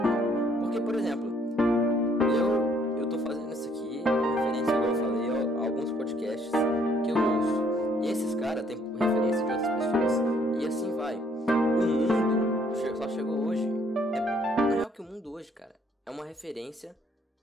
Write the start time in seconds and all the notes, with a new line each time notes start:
Already playing: D#5
0.04 A#3 D4 F4 D5
1.58 A#3 D4 F4 D5
2.20 A#3 D#4 G4 C5
4.06 A#3 D#4 G4 C5 C6
4.23 A#5
4.37 G5
4.67 A#3 D#4 G4 D5
6.53 A#3 D#4 G4 D5
7.15 A3 D#4 F4 C5
9.01 A3 D#4 F4 C5
9.32 A5
9.49 G5
9.63 F5
9.80 D#5
9.93 A#3 D#4 G4 B4
10.01 C5
11.48 A#3 D#4 G4 C5
12.09 A3 F4 G4 C5
13.96 D5
14.13 F5
14.27 G5
14.44 A5
14.57 A#3 D4 G4 D5